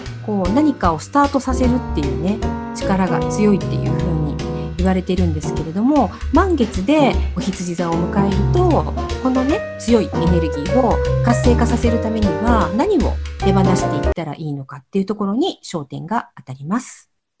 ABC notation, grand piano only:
X:1
M:4/4
L:1/8
Q:"Swing" 1/4=153
K:Eb
V:1 name="Grand piano"
z8 | [D,B,]2 [B,,G,]2 [_D,B,]2 [_F,_D] _C- | _C2 [_C,A,]4- [C,A,] z | z8 |
z8 | z4 z F B d | ^d2 _d ^A =B A d B | c e z2 [EBce]2 [DGBd] c- |
c z3 [Gg]2 [FBdf] [EGBe] |]
V:2 name="Grand piano" clef=bass
z2 [F,A,CD] z4 [F,G,B,C] | z6 z [E,_G,B]- | [E,_G,B]2 z [E,F,A,_C]3 [E,F,A,C] z | z3 [D,F,G,B,] z4 |
z3 [D,F,G,B,] z4 | [_D,_F,_G,=A,] [=D,=F,=G,B,]4 z3 | z3 [^D,F,^A,=B,] z4 | z2 [E,G,B,D] z4 [F,A,CD] |
z4 z [F,A,CD]3 |]